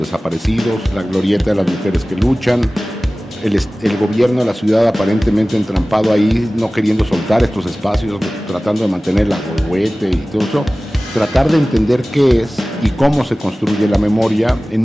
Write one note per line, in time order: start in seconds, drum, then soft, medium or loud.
0.04 closed hi-hat medium
0.04 shaker medium
0.17 shaker soft
0.31 closed hi-hat medium
0.31 shaker soft
0.45 kick medium
0.45 shaker soft
0.58 snare medium
0.58 closed hi-hat medium
0.58 shaker medium
0.72 shaker medium
0.85 kick medium
0.85 closed hi-hat medium
0.85 shaker soft
0.99 shaker soft
1.13 closed hi-hat medium
1.13 shaker medium
1.27 shaker medium
1.40 kick medium
1.40 closed hi-hat medium
1.54 shaker soft
1.68 snare loud
1.68 closed hi-hat medium
1.68 shaker medium
1.82 shaker soft
1.95 kick loud
1.95 closed hi-hat medium
2.09 shaker soft
2.22 kick loud
2.22 closed hi-hat medium
2.22 shaker medium
2.36 shaker soft
2.49 closed hi-hat medium
2.49 shaker soft
2.63 kick loud
2.63 shaker soft
2.76 snare loud
2.76 closed hi-hat medium
2.76 shaker medium
2.90 shaker medium
3.04 kick medium
3.04 closed hi-hat medium
3.04 shaker soft
3.18 shaker soft
3.31 closed hi-hat medium
3.31 shaker medium
3.45 shaker medium
3.58 kick medium
3.58 closed hi-hat medium
3.72 shaker soft
3.86 snare loud
3.86 closed hi-hat medium
3.86 shaker medium
3.99 shaker soft
4.13 closed hi-hat medium
4.26 shaker soft
4.40 closed hi-hat medium
4.40 shaker medium
4.53 shaker soft
4.67 closed hi-hat medium
4.67 shaker soft
4.82 shaker soft
4.94 snare loud
4.94 closed hi-hat medium
4.94 shaker medium
5.08 shaker medium
5.22 kick medium
5.22 closed hi-hat medium
5.22 shaker soft
5.35 shaker soft
5.49 closed hi-hat medium
5.49 shaker medium
5.63 shaker medium
5.76 kick medium
5.76 closed hi-hat medium
5.90 shaker soft
6.04 snare loud
6.04 closed hi-hat medium
6.04 shaker medium
6.17 shaker soft
6.31 kick loud
6.31 closed hi-hat medium
6.44 shaker soft
6.58 closed hi-hat medium
6.58 shaker medium
6.71 shaker soft
6.85 closed hi-hat medium
6.85 shaker soft
6.99 kick medium
6.99 shaker soft
7.13 snare loud
7.13 closed hi-hat medium
7.13 shaker medium
7.26 shaker medium
7.40 kick loud
7.40 closed hi-hat medium
7.40 shaker soft
7.54 shaker soft
7.67 closed hi-hat medium
7.67 shaker medium
7.81 shaker medium
7.94 kick medium
7.94 closed hi-hat medium
8.08 shaker soft
8.22 snare loud
8.22 closed hi-hat medium
8.22 shaker medium
8.35 shaker soft
8.49 closed hi-hat medium
8.62 shaker soft
8.76 closed hi-hat medium
8.76 shaker medium
8.89 shaker soft
9.04 closed hi-hat medium
9.17 kick medium
9.17 shaker soft
9.31 snare loud
9.31 closed hi-hat medium
9.31 shaker medium
9.44 shaker medium
9.58 kick medium
9.58 closed hi-hat medium
9.58 shaker soft
9.72 shaker medium
9.85 closed hi-hat medium
9.85 shaker medium
9.99 shaker medium
10.12 kick medium
10.12 closed hi-hat medium
10.12 shaker soft
10.27 shaker soft
10.40 snare loud
10.40 closed hi-hat medium
10.40 shaker medium
10.54 shaker soft
10.67 kick medium
10.67 open hi-hat medium
10.81 shaker soft
10.95 kick loud
10.95 crash loud
10.95 shaker medium
11.08 shaker soft
11.22 closed hi-hat medium
11.36 kick loud
11.36 shaker soft
11.49 snare loud
11.49 closed hi-hat medium
11.49 tambourine medium
11.49 shaker medium
11.62 shaker medium
11.76 kick loud
11.76 closed hi-hat medium
11.76 shaker soft
11.90 shaker medium
12.03 closed hi-hat loud
12.03 shaker medium
12.17 shaker medium
12.31 kick loud
12.31 closed hi-hat medium
12.31 shaker soft
12.44 shaker soft
12.58 snare loud
12.58 closed hi-hat medium
12.58 tambourine medium
12.58 shaker medium
12.72 shaker soft
12.85 kick loud
12.85 closed hi-hat medium
12.85 shaker medium
12.99 shaker soft
13.13 closed hi-hat medium
13.13 shaker medium
13.26 shaker soft
13.40 closed hi-hat medium
13.54 shaker soft
13.67 snare loud
13.67 closed hi-hat medium
13.67 tambourine medium
13.67 shaker medium
13.80 shaker medium
13.94 kick loud
13.94 closed hi-hat medium
13.94 shaker soft
14.08 shaker medium
14.22 closed hi-hat medium
14.22 shaker medium
14.36 shaker medium
14.49 kick loud
14.49 closed hi-hat medium
14.49 shaker medium
14.63 shaker soft